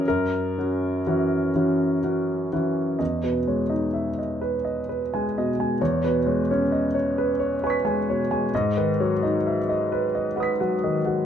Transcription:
<<
  \new Staff \with { instrumentName = "Grand piano" } { \time 6/8 \key e \lydian \tempo 4. = 43 << { ais'2~ ais'8 r8 | r2. | r2 <gis'' cis''' b'''>4 | r2 <fis'' dis''' b'''>4 | } \\ { r2. | dis''16 b'16 cis''16 dis''16 e''16 dis''16 b'16 dis''16 b'16 gis''16 dis''16 gis''16 | cis''16 b'16 cis''16 cis''16 dis''16 cis''16 b'16 cis''16 b'16 gis''16 cis''16 gis''16 | dis''16 b'16 cis''16 dis''16 e''16 dis''16 b'16 dis''16 b'16 fis''16 dis''16 fis''16 | } >> }
  \new Staff \with { instrumentName = "Grand piano" } { \clef bass \time 6/8 \key e \lydian fis,8 <cis' fis'>8 <e cis' fis'>8 <e cis' fis'>8 <cis' fis'>8 <e cis' fis'>8 | e,16 b,16 gis16 dis'8 r4 gis16 b,16 gis16 | e,16 b,16 gis16 cis'8 r4 gis16 b,16 gis16 | gis,16 dis16 fis16 dis'8 r4 fis16 dis16 fis16 | }
>>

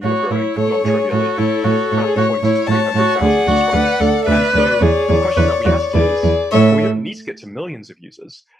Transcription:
<<
  \new Staff \with { instrumentName = "Violin" } { \time 3/4 \key a \major \tempo 4 = 111 cis''8 cis''8 cis''8 cis''8 cis''8 cis''8 | cis''8 cis''8 cis''8 cis''8 cis''8 cis''8 | d''8 d''8 d''8 d''8 d''8 d''8 | d''8 d''8 d''8 d''8 d''8 d''8 |
e''8 r2 r8 | }
  \new Staff \with { instrumentName = "Violin" } { \time 3/4 \key a \major r4 cis''4 a'4~ | a'4 cis''4 a''4 | fis''2 e''8 d''8 | cis''2 b'8 r8 |
cis''8 r2 r8 | }
  \new Staff \with { instrumentName = "Viola" } { \time 3/4 \key a \major fis'8 e'8 a'8 gis'8 fis'8 e'8 | fis'8. gis'16 fis'8 e'8 fis'8 fis'8 | gis'8 fis'8 b'8 a'8 b'4 | gis'8 gis'8 b'8 fis'8 gis'4 |
a'8 r2 r8 | }
  \new Staff \with { instrumentName = "Cello" } { \clef bass \time 3/4 \key a \major a,8 a,8 a,8 a,8 a,8 a,8 | a,8 a,8 a,8 a,8 a,8 a,8 | d,8 d,8 d,8 d,8 d,8 d,8 | e,8 e,8 e,8 e,8 e,8 e,8 |
a,8 r2 r8 | }
>>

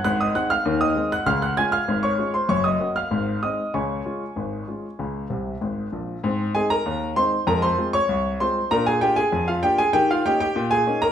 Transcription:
<<
  \new Staff \with { instrumentName = "Grand piano" } { \time 2/4 \key des \major \tempo 4 = 97 <ges'' ges'''>16 <ees'' ees'''>16 <ges'' ges'''>16 <f'' f'''>8 <ees'' ees'''>8 <ges'' ges'''>16 | <f'' f'''>16 <ges'' ges'''>16 <aes'' aes'''>16 <f'' f'''>8 <des'' des'''>8 <c'' c'''>16 | <des'' des'''>16 <ees'' ees'''>8 <f'' f'''>8. <ees'' ees'''>8 | <des'' aes'' des'''>2~ |
<des'' aes'' des'''>4 r4 | \key aes \major r8 <aes' aes''>16 <bes' bes''>8. <c'' c'''>8 | <bes' bes''>16 <c'' c'''>8 <des'' des'''>8. <c'' c'''>8 | <bes' bes''>16 <aes' aes''>16 <g' g''>16 <aes' aes''>8 <f' f''>16 <g' g''>16 <aes' aes''>16 |
<g' g''>16 <f' f''>16 <g' g''>16 <g' g''>8 <aes' aes''>8 <bes' bes''>16 | }
  \new Staff \with { instrumentName = "Grand piano" } { \clef bass \time 2/4 \key des \major <aes,, aes,>8 <aes c' ees'>8 <ees, ees>8 <aes c' ees'>8 | <des, des>8 <aes des' f'>8 <aes,, aes,>8 <aes des' f'>8 | <ges,, ges,>8 <bes des' ges'>8 <aes,, aes,>8 <aes c' ees'>8 | <des, des>8 <aes des' f'>8 <aes,, aes,>8 <aes des' f'>8 |
<des, des>8 <c, c>8 <aes,, aes,>8 <bes,, bes,>8 | \key aes \major <aes, c'>8 <aes c' ees'>8 ees,8 <aes c' ees'>8 | <f, aes>8 <aes c' f'>8 c,8 <aes c' f'>8 | <bes, d'>8 <bes d' f'>8 f,8 <bes d' f'>8 |
ees8 <bes des' ees'>8 bes,8 <bes des' ees'>8 | }
>>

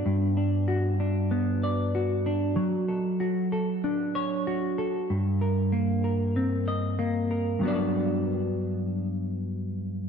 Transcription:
\new Staff \with { instrumentName = "Clean electric guitar" } { \time 4/4 \key d \major \tempo 4 = 95 <g, b d' fis' d''>8 d'8 fis'8 d'8 b8 d''8 fis'8 d'8 | fis8 a'8 fis'8 a'8 d'8 cis''8 fis'8 a'8 | g,8 bes'8 bes8 bes'8 c'8 ees''8 bes8 bes'8 | <g, fis b d' fis' d''>1 | }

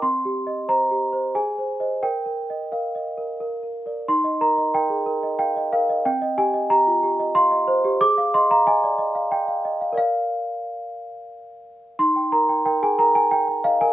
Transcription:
\new Staff \with { instrumentName = "Celesta" } { \time 3/4 \key ees \major \tempo 4 = 91 << { c'''4 bes''4 aes''4 | g''4 f''4. r8 | c'''8 bes''8 g''4 g''8 f''8 | g''8 aes''8 bes''4 c'''4 |
d'''8 c'''16 bes''16 aes''4 g''4 | f''2~ f''8 r8 | c'''8 bes''8 g''16 aes''16 bes''16 aes''16 g''8 f''16 aes''16 | } \\ { \tuplet 3/2 { c'8 g'8 ees''8 c''8 g'8 c''8 aes'8 c''8 <c'' ees''>8 } | \tuplet 3/2 { bes'8 bes'8 ees''8 bes'8 ees''8 bes'8 bes'8 bes'8 <bes' d''>8 } | ees'16 ees''16 bes'16 ees''16 bes'16 aes'16 bes'16 ees''16 f''16 ees''16 bes'16 ees''16 | c'16 ees''16 g'16 ees''16 g'16 f'16 g'16 ees''16 f''16 ees''16 c''16 g'16 |
aes'16 f''16 ees''16 f''16 ees''16 d''16 ees''16 f''8 f''16 ees''16 f''16 | <bes' d''>2. | ees'16 g''16 bes'16 g''16 bes'16 aes'16 bes'16 g''16 aes''16 g''16 ees''16 bes'16 | } >> }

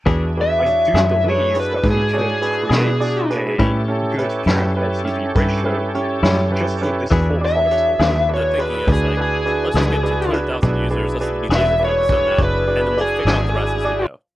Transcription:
<<
  \new Staff \with { instrumentName = "Lead electric guitar" } { \time 12/8 \key e \mixolydian \tempo 4. = 68 r8 e''4. cis''8 b'8 gis'8 gis'2 r8 | r1. | r8 e''4. cis''8 b'8 gis'8 gis'2 r8 | r4. e''8 cis''4 b'4 gis'2 | }
  \new Staff \with { instrumentName = "Upright piano" } { \time 12/8 \key e \mixolydian <d' fis' gis' b'>8 <d' fis' gis' b'>8 <d' fis' gis' cis''>8 <d' fis' gis' cis''>8 <d' fis' gis' b'>8 <d' fis' gis' b'>8 <d' fis' gis' b'>8 <d' fis' gis' cis''>8 <d' fis' gis' b'>8 <d' fis' gis' b'>8 <d' fis' gis' d''>8 <d' fis' gis' b'>8 | <cis' e' g' b'>8 <cis' e' g' a'>8 <cis' e' g' b'>8 <cis' e' g' b'>8 <cis' e' g' b'>8 <cis' e' g' cis''>8 <cis' e' g' b'>8 <cis' e' g' b'>8 <cis' e' g' cis''>8 <cis' e' g' cis''>8 <cis' e' g' b'>8 <cis' e' g' b'>8 | <d' fis' gis' b'>8 <d' fis' gis' d''>8 <d' fis' gis' cis''>8 <d' fis' gis' b'>8 <d' fis' gis' b'>8 <d' fis' gis' b'>8 <d' fis' gis' b'>8 <d' fis' gis' b'>8 <d' fis' gis' b'>8 <d' fis' gis' b'>8 <d' fis' gis' b'>8 <d' fis' gis' b'>8 | <d' fis' gis' b'>8 <d' fis' gis' b'>8 <d' fis' gis' b'>8 <d' fis' gis' b'>8 <d' fis' gis' b'>8 <d' fis' gis' b'>8 <d' fis' gis' d''>8 <d' fis' gis' d''>8 <d' fis' gis' d''>8 <d' fis' gis' d''>8 <d' fis' gis' d''>8 <d' fis' gis' d''>8 | }
  \new Staff \with { instrumentName = "Tonewheel organ" } { \time 12/8 \key e \mixolydian <d' e' gis'>1. | <cis' g' a'>1. | <d' e' gis'>1. | <d' e' gis'>1. | }
  \new Staff \with { instrumentName = "Clean electric guitar" } { \time 12/8 \key e \mixolydian <e b d' gis'>8 r4 <e b d' gis'>8 r2 r8 <e b d' gis'>8 r4 | <a, g cis' e'>8 r4 <a, g cis' e'>8 r2 r8 <a, g cis' e'>8 r4 | <e b d' gis'>8 r4 <e b d' gis'>8 r2 r8 <e b d' gis'>8 r4 | r4. <e b d' gis'>8 r2 r8 <e b d' gis'>8 r4 | }
  \new Staff \with { instrumentName = "Fingered electric bass" } { \clef bass \time 12/8 \key e \mixolydian e,4. fis,4. gis,4. b,4. | a,4. fis,4. g,4. fis,4. | e,4. dis,4. d,4. cis,4. | b,,4. e,,4. fis,,4. gis,,4. | }
  \new DrumStaff \with { instrumentName = "Drums" } \drummode { \time 12/8 <hh bd>4 hh8 <hh sn>4 hh8 <hh bd>4 hh8 <hh sn>4 hh8 | <hh bd>4 hh8 <hh sn>4 hh8 <hh bd>4 hh8 <hh sn>4 hh8 | <hh bd>4 hh8 <hh sn>4 hh8 <hh bd>4 hh8 <hh sn>4 hh8 | <hh bd>4 hh8 <hh sn>4 <hh bd>8 <hh bd>4 hh8 <hh sn>4 hh8 | }
>>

